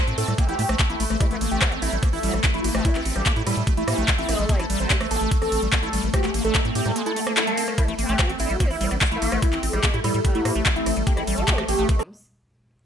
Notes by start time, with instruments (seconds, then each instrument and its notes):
Already playing: wobble bass A3, synth drone A3
0.07 analog synth bass A2, acid bass C4, closed hi-hat
0.18 analog synth bass A2, acid bass C4, analog synth lead A4, open hi-hat, ride
0.28 analog synth bass A2, acid bass G3, cross-stick, closed hi-hat
0.38 acid bass A#3, kick, closed hi-hat
0.49 analog synth bass A1, acid bass E4, analog synth lead G4, closed hi-hat
0.59 analog synth bass A2, acid bass A3, open hi-hat, ride
0.69 analog synth bass A#1, acid bass A3, cross-stick, closed hi-hat
0.79 acid bass A#3, kick, clap, closed hi-hat
0.90 analog synth bass A1, acid bass A#3, analog synth lead E4, closed hi-hat
1.00 analog synth bass A1, acid bass A3, open hi-hat, ride
1.10 analog synth bass A1, acid bass A3, cross-stick, closed hi-hat
1.21 acid bass A3, analog synth lead E4, kick, cross-stick, closed hi-hat
1.31 analog synth bass A1, acid bass A3, closed hi-hat
1.41 analog synth bass A1, acid bass A#3, open hi-hat, ride
1.51 analog synth bass A1, acid bass A3, analog synth lead G4, closed hi-hat
1.62 kick, cross-stick, clap, closed hi-hat
1.72 analog synth bass A1, acid bass C4, closed hi-hat
1.82 analog synth bass A1, wobble bass C4, acid bass C4, analog synth lead E4, open hi-hat, ride
1.92 analog synth bass A1, acid bass G3, wobble bass C4, closed hi-hat
2.03 acid bass A#3, kick, cross-stick, closed hi-hat
2.13 analog synth bass A1, acid bass E4, analog synth lead E4, open hi-hat
2.23 analog synth bass A1, acid bass G3, open hi-hat, ride
2.34 analog synth bass A1, acid bass G3, cross-stick, closed hi-hat
2.44 acid bass A3, kick, clap, closed hi-hat
2.54 analog synth bass A1, acid bass A3, analog synth lead E4, closed hi-hat
2.64 analog synth bass A1, acid bass A#3, open hi-hat, ride
2.75 analog synth bass A1, acid bass A3, cross-stick, closed hi-hat
2.85 acid bass A3, analog synth lead E4, kick, closed hi-hat
2.95 analog synth bass A1, acid bass C4, clap, closed hi-hat
3.05 analog synth bass A1, acid bass C4, wobble bass E4, open hi-hat, ride
3.16 analog synth bass A1, acid bass G3, analog synth lead G4, cross-stick, closed hi-hat
3.26 acid bass A#3, kick, clap, closed hi-hat
3.36 analog synth bass A2, acid bass E4, closed hi-hat
3.47 analog synth bass A2, acid bass G3, analog synth lead E4, wobble bass G4, cross-stick, open hi-hat, ride
3.57 analog synth bass A2, acid bass G3, closed hi-hat
3.67 acid bass A3, kick, closed hi-hat
3.77 analog synth bass A1, acid bass A3, analog synth lead E4, closed hi-hat
3.88 analog synth bass A2, acid bass A#3, cross-stick, open hi-hat, ride
3.98 analog synth bass A#1, acid bass A3, closed hi-hat
4.08 kick, clap, closed hi-hat
4.18 analog synth bass A1, acid bass C4, analog synth lead E4, closed hi-hat
4.29 analog synth bass A1, acid bass C4, cross-stick, open hi-hat, ride
4.39 analog synth bass A1, acid bass G3, closed hi-hat
4.49 acid bass A#3, analog synth lead A4, kick, closed hi-hat
4.60 analog synth bass A1, acid bass E4, cross-stick, closed hi-hat
4.70 analog synth bass A1, acid bass G3, open hi-hat, ride
4.80 analog synth bass A1, acid bass G3, analog synth lead C5, closed hi-hat
4.90 acid bass A3, kick, clap, closed hi-hat
5.01 analog synth bass A1, acid bass A3, cross-stick, closed hi-hat
5.11 analog synth bass A1, acid bass A#3, wobble bass C4, analog synth lead A4, open hi-hat, ride
5.21 analog synth bass A1, acid bass A3, wobble bass C4, closed hi-hat
5.31 acid bass A3, kick, closed hi-hat
5.42 analog synth bass A1, acid bass C4, analog synth lead A4, cross-stick, open hi-hat
5.52 analog synth bass A1, acid bass C4, open hi-hat, ride
5.62 analog synth bass A1, acid bass G3, closed hi-hat
5.73 acid bass A#3, kick, cross-stick, clap, closed hi-hat
5.83 analog synth bass A1, acid bass E4, analog synth lead A4, closed hi-hat
5.93 analog synth bass A1, acid bass G3, open hi-hat, ride
6.03 analog synth bass A1, acid bass G3, closed hi-hat
6.14 wobble bass A3, acid bass A3, analog synth lead G4, kick, cross-stick, closed hi-hat
6.24 analog synth bass A1, acid bass A3, clap, closed hi-hat
6.34 analog synth bass A1, acid bass A#3, open hi-hat, ride
6.44 analog synth bass A1, acid bass A3, analog synth lead A4, closed hi-hat
6.55 acid bass A3, kick, cross-stick, clap, closed hi-hat
6.65 analog synth bass A2, acid bass C4, closed hi-hat
6.75 analog synth bass A2, acid bass C4, analog synth lead G4, open hi-hat, ride
6.86 analog synth bass A2, acid bass G3, cross-stick, closed hi-hat
6.96 acid bass A#3, closed hi-hat, swell
7.06 acid bass E4, analog synth lead A4, closed hi-hat
7.16 acid bass A3, open hi-hat, ride
7.27 acid bass A#3, cross-stick, closed hi-hat
7.37 acid bass E4, clap, closed hi-hat
7.47 acid bass G3, analog synth lead A4, closed hi-hat
7.57 acid bass C4, open hi-hat, ride
7.68 acid bass A3, cross-stick, closed hi-hat
7.78 acid bass A3, synth drone A3, analog synth lead E4, kick, cross-stick, closed hi-hat
7.88 analog synth bass A1, acid bass A3, closed hi-hat
7.99 analog synth bass A1, acid bass A#3, open hi-hat, ride
8.09 analog synth bass A1, acid bass A3, analog synth lead G4, closed hi-hat
8.19 acid bass A3, kick, cross-stick, clap, closed hi-hat
8.29 analog synth bass A1, acid bass C4, closed hi-hat
8.40 analog synth bass A1, wobble bass C4, acid bass C4, analog synth lead E4, open hi-hat, ride
8.50 analog synth bass A1, acid bass G3, wobble bass C4, closed hi-hat
8.60 acid bass A#3, kick, cross-stick, closed hi-hat
8.71 analog synth bass A1, analog synth lead E4, acid bass E4, open hi-hat
8.81 analog synth bass A1, acid bass G3, open hi-hat, ride
8.91 analog synth bass A1, acid bass G3, cross-stick, closed hi-hat
9.01 acid bass A3, kick, clap, closed hi-hat
9.12 analog synth bass A1, acid bass A3, analog synth lead E4, closed hi-hat
9.22 analog synth bass A1, acid bass A#3, open hi-hat, ride
9.32 analog synth bass A1, acid bass A3, cross-stick, closed hi-hat
9.42 acid bass A3, analog synth lead E4, kick, closed hi-hat
9.53 analog synth bass A1, acid bass C4, clap, closed hi-hat
9.63 analog synth bass A1, acid bass C4, wobble bass E4, open hi-hat, ride
9.73 analog synth bass A1, acid bass G3, analog synth lead G4, cross-stick, closed hi-hat
9.84 acid bass A#3, kick, clap, closed hi-hat
9.94 analog synth bass A2, acid bass E4, closed hi-hat
10.04 analog synth bass A2, acid bass G3, analog synth lead E4, wobble bass G4, cross-stick, open hi-hat, ride
10.14 analog synth bass A2, acid bass G3, closed hi-hat
10.25 acid bass A3, kick, closed hi-hat
10.35 analog synth bass A1, acid bass A3, analog synth lead E4, closed hi-hat
10.45 analog synth bass A2, acid bass A#3, cross-stick, open hi-hat, ride
10.55 analog synth bass A#1, acid bass A3, closed hi-hat
10.66 acid bass A3, kick, clap, closed hi-hat
10.76 analog synth bass A1, acid bass C4, analog synth lead E4, closed hi-hat
10.86 analog synth bass A1, acid bass C4, cross-stick, open hi-hat, ride
10.97 analog synth bass A1, acid bass G3, closed hi-hat
11.07 acid bass A#3, analog synth lead G4, kick, closed hi-hat
11.17 analog synth bass A1, acid bass E4, cross-stick, closed hi-hat
11.27 analog synth bass A1, acid bass G3, open hi-hat, ride
11.38 analog synth bass A1, acid bass G3, analog synth lead A4, closed hi-hat
11.48 acid bass A3, kick, clap, closed hi-hat
11.58 analog synth bass A1, acid bass A3, cross-stick, closed hi-hat
11.68 analog synth bass A1, acid bass A#3, wobble bass C4, analog synth lead G4, open hi-hat, ride
11.79 analog synth bass A1, acid bass A3, wobble bass C4, closed hi-hat
11.89 acid bass A3, kick, closed hi-hat
11.99 analog synth bass A1, acid bass C4, analog synth lead A4, cross-stick, open hi-hat